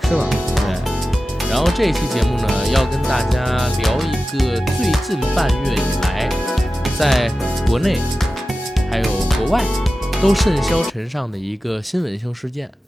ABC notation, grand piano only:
X:1
M:4/4
L:1/16
Q:"Swing 16ths" 1/4=110
K:F#m
V:1 name="Grand piano"
[F,A,B,EG]6 [F,A,B,EG]4 [F,A,B,EG]3 [F,A,B,EG]2 [F,A,B,EA]- | [F,A,B,EA]6 [F,A,B,EA]6 [F,A,B,EG] z3 | z6 [F,B,C^DA]4 [F,B,CDA]3 [F,B,CEG]2 [F,B,CEB]- | [F,B,CEB]6 [F,B,CEG]6 [F,B,CEG] z3 |
z6 [F,A,B,EG]4 [F,A,B,EG]3 [F,A,B,EG]2 [F,A,B,EA] |]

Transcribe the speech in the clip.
是吗？对哦，，然后这一期节目呢，要跟大家聊一个最近半月以来，在国内还有国外都甚嚣尘上的一个新闻性事件。